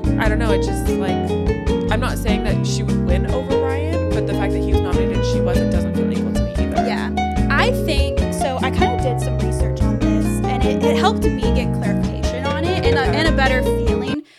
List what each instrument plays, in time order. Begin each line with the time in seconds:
0.03 upright bass A#1, nylon-string guitar A#2 D#3 G#3 C#4, tine electric piano D#4, kick, closed hi-hat, shaker
0.25 upright bass A#1, nylon-string guitar D#3 G#3 C#4, cross-stick, shaker
0.45 closed hi-hat, shaker
0.49 nylon-string guitar A#4
0.65 nylon-string guitar G4, closed hi-hat, shaker
0.86 upright bass F2, nylon-string guitar F2 D#3 G#3 C#4 G#4, tine electric piano G#4, kick, cross-stick, closed hi-hat, shaker
1.06 nylon-string guitar D#3 G#3 C#4 F#4, closed hi-hat, shaker
1.27 nylon-string guitar G#4, closed hi-hat, shaker
1.46 upright bass A#1, nylon-string guitar A4, kick, closed hi-hat, shaker
1.67 upright bass G1, nylon-string guitar G2 F3 A#3 C#4 A#4, kick, cross-stick, closed hi-hat, shaker
1.87 upright bass G1, nylon-string guitar G#4, closed hi-hat, shaker
2.08 nylon-string guitar G4, closed hi-hat, shaker
2.27 nylon-string guitar G3 A#3 E4 F#4, kick, cross-stick, closed hi-hat, shaker
2.47 upright bass C2, nylon-string guitar C3 E4, kick, closed hi-hat, shaker
2.68 tine electric piano G4, closed hi-hat, shaker
2.88 nylon-string guitar G3 A#3 E4, cross-stick, closed hi-hat, shaker
3.09 upright bass C2, nylon-string guitar G4, kick, closed hi-hat, shaker
3.28 upright bass F2, nylon-string guitar F3 C4 D#4 G#4, kick, closed hi-hat, shaker
3.32 nylon-string guitar G#4
3.50 upright bass F2, nylon-string guitar C4 D#4 G#4 A#4, cross-stick, closed hi-hat, shaker
3.69 closed hi-hat, shaker
3.90 tine electric piano D#4, nylon-string guitar C5, closed hi-hat, shaker
4.07 nylon-string guitar C3 C4, tine electric piano G#4
4.11 upright bass C2, nylon-string guitar D#4 G#4, kick, cross-stick, closed hi-hat, shaker
4.21 tine electric piano A#4
4.31 nylon-string guitar C4 D#4 G#4, closed hi-hat, shaker
4.50 closed hi-hat, shaker
4.71 upright bass F2, nylon-string guitar G#4, kick, closed hi-hat, shaker
4.91 upright bass A#1, nylon-string guitar A#2 G#3 B3 D4 A#4, kick, cross-stick, closed hi-hat, shaker
5.12 upright bass A#1, nylon-string guitar B4, closed hi-hat, shaker
5.32 nylon-string guitar G#3 B3 D4, closed hi-hat, shaker
5.53 nylon-string guitar G#3 B3 D4 D5, kick, cross-stick, closed hi-hat, shaker
5.73 upright bass F2, nylon-string guitar F3, kick, closed hi-hat, shaker
5.94 nylon-string guitar G#3 B3 D4 A#4, closed hi-hat, shaker
6.14 nylon-string guitar G#3 B3 D4, cross-stick, closed hi-hat, shaker
6.34 upright bass A#1, nylon-string guitar D5, kick, closed hi-hat, shaker
6.55 upright bass D#2, nylon-string guitar D#3 G#3 C#4 F#4 D#5, kick, closed hi-hat, shaker
6.75 upright bass D#2, nylon-string guitar G#3 C#4 F#4 F5, cross-stick, closed hi-hat, shaker
6.96 closed hi-hat, shaker
7.16 nylon-string guitar F#5, closed hi-hat, shaker
7.36 upright bass A#1, nylon-string guitar A#2 G#3 C#4 F#4, kick, cross-stick, closed hi-hat, shaker
7.56 tine electric piano F#4, nylon-string guitar C#5, closed hi-hat, shaker
7.76 tine electric piano G#4, closed hi-hat, shaker
7.96 upright bass D#2, nylon-string guitar C#5, kick, closed hi-hat, shaker
8.17 upright bass F2, nylon-string guitar F3 A3 D#4 F#4, kick, cross-stick, closed hi-hat, shaker
8.21 nylon-string guitar D#5
8.38 upright bass F2, nylon-string guitar F5, closed hi-hat, shaker
8.57 nylon-string guitar A3 D#4 F#4, closed hi-hat, shaker
8.78 nylon-string guitar A3 D#4 F#4 F#5, kick, cross-stick, closed hi-hat, shaker
8.98 upright bass C2, nylon-string guitar C3, kick, closed hi-hat, shaker
9.19 nylon-string guitar D#5, closed hi-hat, shaker
9.39 nylon-string guitar A3 D#4 F#4, cross-stick, closed hi-hat, shaker
9.60 upright bass C2, tine electric piano C5, kick, closed hi-hat, shaker
9.80 upright bass A#1, nylon-string guitar A#2 G#3 C#4 D#4, kick, closed hi-hat, shaker
10.01 upright bass A#1, nylon-string guitar G#3 C#4 D#4, cross-stick, closed hi-hat, shaker
10.21 nylon-string guitar F4, closed hi-hat, shaker
10.41 nylon-string guitar G4, closed hi-hat, shaker
10.61 upright bass F2, nylon-string guitar F3 G#3 C#4 D#4 G#4, kick, cross-stick, closed hi-hat, shaker
10.81 nylon-string guitar G#3 C#4 D#4 A#4, closed hi-hat, shaker
11.02 nylon-string guitar G#4, closed hi-hat, shaker
11.22 upright bass A#1, nylon-string guitar A4, kick, closed hi-hat, shaker
11.41 upright bass C2, nylon-string guitar C3 F#3 A#3 D#4 A#4, tine electric piano G#5, kick, cross-stick, closed hi-hat, shaker
11.63 upright bass C2, closed hi-hat, shaker
11.83 nylon-string guitar F#3 A#3 D#4, closed hi-hat, shaker
12.03 nylon-string guitar A3 D#4, kick, cross-stick, closed hi-hat, shaker
12.23 upright bass F2, nylon-string guitar F3 D#5, kick, snare, shaker
12.44 nylon-string guitar C#5, shaker
12.50 high tom
12.65 nylon-string guitar A3 D#4 F#4 C5, mid tom, shaker
12.78 mid tom
12.84 upright bass F2, nylon-string guitar A#4, shaker
12.91 floor tom
13.05 upright bass A#1, nylon-string guitar A#2 D#3 G#3 C#4 G#4, kick, closed hi-hat, shaker
13.25 upright bass A#1, nylon-string guitar D#3 G#3 C#4 C5, cross-stick, closed hi-hat, shaker
13.45 nylon-string guitar C#5, tine electric piano A#5, closed hi-hat, shaker
13.66 nylon-string guitar A#4, closed hi-hat, shaker
13.87 upright bass F2, nylon-string guitar F2 D#3 G#3 C#4 G#4, kick, cross-stick, closed hi-hat, shaker
14.06 nylon-string guitar D#3 G#3 C#4 C5, closed hi-hat, shaker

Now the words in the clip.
i don't know it just like i'm not saying that she would win over ryan but the fact that he was nominated and she wasn't doesn't feel equal to me either Yeah. I think so. I kind of did some research on this and it, it helped me get clarification on it and, a, and a better feeling.